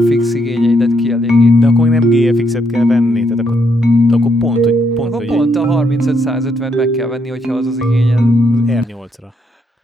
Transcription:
0.00 1.25 A#2 medium
0.00 0.57 F4 medium
0.57 1.28 A#3 medium
1.29 3.43 A#2 medium
1.29 2.02 A#3 medium
2.02 2.75 F4 medium
2.75 3.47 A#3 medium
3.46 5.60 A#2 medium
3.83 4.56 A#3 medium
4.56 5.29 A#4 medium
5.29 5.65 D4 medium
5.64 7.78 C3 medium
6.00 6.73 C4 medium
6.73 7.46 G4 medium
7.45 7.82 C4 medium
7.81 8.83 A#2 medium
8.18 8.83 A#3 medium

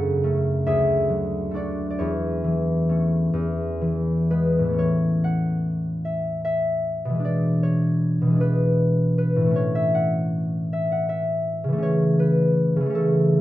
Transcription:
0.00 0.70 F#2 medium
0.00 0.71 C#3 soft
0.00 1.54 F#4 medium
0.00 3.40 A4 medium
0.00 0.70 C#5 medium
0.00 2.04 F#5 medium
0.24 1.51 A3 soft
0.24 0.70 C#4 soft
0.66 2.03 D2 medium
0.66 2.03 G#4 medium
0.66 2.18 E5 medium
1.09 2.03 F#3 soft
1.51 2.88 A3 soft
1.51 2.03 D4 soft
1.51 2.04 F#4 soft
1.56 1.89 D5 medium
1.90 2.05 D5 soft
1.99 3.32 E2 soft
1.99 5.90 E4 soft
1.99 3.38 C#5 medium
2.44 3.38 E3 soft
2.89 3.39 A3 soft
2.89 3.39 C#4 soft
3.33 4.83 E2 soft
3.81 4.63 E3 soft
4.30 4.84 G#3 soft
4.30 4.84 B3 soft
4.30 4.83 B4 medium
4.59 7.16 A2 soft
4.64 7.08 E3 soft
4.68 7.21 A3 soft
4.73 7.23 C#4 soft
4.79 7.26 C#5 medium
5.24 6.60 F#5 medium
6.05 6.43 E5 medium
6.45 9.74 E5 medium
7.05 8.20 B2 soft
7.10 8.25 E3 soft
7.14 8.30 G#3 soft
7.20 8.35 D4 soft
7.25 9.59 D5 medium
7.63 8.94 C#5 medium
8.22 9.50 B2 soft
8.26 9.40 E3 soft
8.31 9.54 G#3 soft
8.36 9.57 D4 soft
8.40 9.17 B4 medium
9.18 9.59 B4 medium
9.36 11.76 A2 soft
9.41 11.67 E3 soft
9.46 11.71 A3 soft
9.50 11.77 C#4 soft
9.56 11.81 C#5 medium
9.75 10.08 E5 medium
9.95 10.91 F#5 medium
10.73 11.08 E5 medium
10.92 11.23 F#5 medium
11.09 13.40 E5 medium
11.64 12.75 C#3 soft
11.68 12.79 E3 soft
11.73 12.84 A3 soft
11.78 12.89 C#4 soft
11.83 13.40 C#5 medium
12.19 13.40 B4 medium
12.76 13.40 C#3 medium
12.80 13.40 E3 soft
12.86 13.40 A3 soft
12.90 13.40 C#4 soft
12.95 13.40 A4 medium

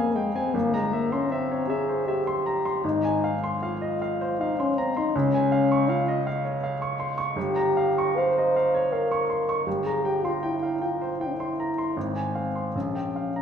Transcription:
0.00 0.50 F2 soft
0.00 0.17 A#3 medium
0.00 0.57 G#4 soft
0.00 0.56 D#5 soft
0.00 0.57 F5 soft
0.00 0.36 G#5 soft
0.15 0.34 G#3 medium
0.15 0.35 G5 soft
0.35 0.55 C4 medium
0.35 0.54 G#5 soft
0.54 2.80 G1 medium
0.54 0.75 A#3 medium
0.74 0.94 G#3 medium
0.74 1.05 A#5 soft
0.93 1.13 A#3 medium
0.93 1.24 E5 soft
1.12 1.32 C#4 medium
1.12 1.43 C6 soft
1.31 1.71 C4 medium
1.31 1.62 E5 soft
1.52 1.70 C#5 soft
1.69 2.09 G#4 medium
1.69 2.00 E5 soft
1.89 2.19 C5 soft
2.07 2.84 G4 medium
2.07 2.38 E5 soft
2.27 2.57 C6 soft
2.46 2.65 A#5 soft
2.65 2.84 C6 soft
2.84 5.10 G#1 medium
2.84 3.34 D#4 medium
3.04 3.35 G#5 soft
3.24 3.54 F5 soft
3.44 3.74 C6 soft
3.63 4.41 F4 medium
3.63 3.93 F5 soft
3.82 4.01 D#5 soft
4.02 4.32 F5 soft
4.21 4.51 C5 soft
4.39 4.61 D#4 medium
4.39 4.70 F5 soft
4.59 4.79 C#4 medium
4.59 4.89 C6 soft
4.78 4.96 C4 medium
4.78 4.96 A#5 soft
4.97 5.17 D#4 medium
4.97 5.15 C6 soft
5.15 7.33 C#2 medium
5.15 5.91 C#4 medium
5.34 5.63 G#5 soft
5.52 5.81 F5 soft
5.72 6.01 C#6 soft
5.89 6.26 F4 medium
5.89 6.19 F5 soft
6.08 6.26 D#5 soft
6.27 6.56 F5 soft
6.45 6.74 C#5 soft
6.64 6.92 F5 soft
6.82 7.11 C#6 soft
7.00 7.18 C6 soft
7.18 7.36 C#6 soft
7.36 9.62 G1 medium
7.36 8.18 G4 medium
7.56 7.89 A#5 soft
7.77 8.09 F5 soft
7.98 8.29 C#6 soft
8.17 8.94 C5 medium
8.17 8.48 F5 soft
8.38 8.56 D#5 soft
8.56 8.85 F5 soft
8.75 9.04 C#5 soft
8.92 9.66 A#4 medium
8.92 9.22 F5 soft
9.11 9.41 C#6 soft
9.30 9.48 C6 soft
9.49 9.67 C#6 soft
9.66 11.92 G1 soft
9.66 9.87 G4 medium
9.86 10.06 G#4 medium
9.86 10.16 A#5 soft
10.05 10.25 G4 medium
10.05 10.35 G5 soft
10.24 10.45 F4 medium
10.24 10.55 C6 soft
10.43 10.83 E4 medium
10.43 10.74 G5 soft
10.63 10.81 F5 soft
10.81 11.21 F4 medium
10.81 11.12 G5 soft
11.01 11.31 C5 soft
11.20 11.28 E4 medium
11.20 11.51 G5 soft
11.27 11.35 C#4 soft
11.33 11.99 E4 medium
11.40 11.70 C6 soft
11.60 11.78 A#5 soft
11.78 11.97 C6 soft
11.97 12.73 G#1 soft
11.97 12.77 C4 medium
12.16 12.47 G#5 soft
12.35 12.67 F5 soft
12.56 12.75 C6 soft
12.75 13.42 A#1 soft
12.75 13.42 C#4 medium
12.95 13.28 G5 soft
13.16 13.42 F5 soft
13.36 13.42 A#5 soft

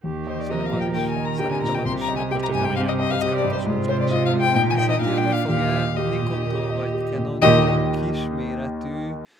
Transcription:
0.04 0.92 D#2 soft
0.04 0.52 D#3 soft
0.04 0.52 G4 soft
0.27 0.42 C5 soft
0.27 0.63 D#5 soft
0.40 0.52 D5 soft
0.49 0.96 F3 soft
0.49 0.85 G4 soft
0.49 1.85 A#4 soft
0.49 0.67 D#5 medium
0.66 0.80 F5 soft
0.72 1.08 A#2 soft
0.80 0.86 G5 soft
0.94 1.42 D#3 soft
0.94 1.31 A#3 soft
0.94 1.09 G5 medium
1.09 1.27 G#5 medium
1.17 1.54 D#5 soft
1.25 1.39 A#5 medium
1.39 1.85 D3 soft
1.39 1.76 G4 soft
1.39 1.51 G5 medium
1.51 1.62 G#5 medium
1.62 1.86 A#2 soft
1.62 1.76 A#5 medium
1.74 1.85 G5 medium
1.85 2.74 C2 soft
1.85 3.20 C3 medium
1.85 2.31 G4 soft
1.85 1.92 C6 medium
2.01 2.16 A#5 medium
2.08 2.45 D#5 soft
2.16 2.22 G#5 medium
2.31 2.68 G4 soft
2.31 2.77 G4 soft
2.31 2.36 G5 medium
2.43 2.47 A#5 medium
2.53 2.91 G2 soft
2.53 2.66 G#5 medium
2.65 2.75 G5 medium
2.76 3.13 C4 soft
2.76 3.21 G4 soft
2.76 2.81 F5 medium
2.88 2.93 D#5 medium
2.99 3.12 D#5 medium
2.99 3.36 D#5 soft
3.11 3.22 F5 medium
3.21 3.66 C3 medium
3.21 3.66 G4 medium
3.21 3.58 G4 soft
3.21 3.36 D#5 medium
3.37 3.52 D5 medium
3.44 3.67 G2 soft
3.52 3.58 C5 medium
3.66 4.53 G#2 medium
3.66 4.57 C3 medium
3.66 4.57 F4 medium
3.88 3.99 C5 medium
3.88 4.25 C5 medium
4.00 4.10 D5 medium
4.10 4.47 F4 medium
4.10 4.25 D#5 medium
4.26 4.32 F5 medium
4.34 4.56 G#3 soft
4.40 4.55 G5 medium
4.55 4.99 A#2 medium
4.55 5.01 A#2 medium
4.55 5.03 D#4 soft
4.55 4.61 G5 medium
4.70 4.73 G#5 medium
4.77 4.99 D#4 soft
4.77 5.00 D#5 soft
4.77 4.89 G5 medium
4.90 5.01 D#5 medium
5.01 5.47 A#2 medium
5.01 5.48 A#2 medium
5.01 5.48 D4 soft
5.01 5.19 F5 medium
5.17 5.34 G5 medium
5.25 5.47 F4 soft
5.25 5.47 D5 soft
5.33 5.48 F5 medium
5.48 6.43 D#2 soft
5.48 5.96 A#2 soft
5.48 5.96 G4 soft
5.48 5.98 F5 medium
5.73 6.12 D#5 soft
5.97 7.18 A#2 soft
5.97 7.18 G4 soft
5.97 6.36 G4 soft
5.97 7.18 D#5 medium
6.22 6.60 A#2 soft
6.46 6.84 A#3 soft
6.70 7.08 D#5 soft
6.94 7.33 G4 soft
7.18 7.42 A#2 soft
7.42 7.69 D#2 medium
7.42 7.69 A#2 medium
7.42 7.69 D#3 medium
7.42 7.69 A#3 medium
7.42 7.69 G4 medium
7.42 7.69 D#5 loud
7.42 7.69 D#5 medium
7.42 7.69 G5 medium

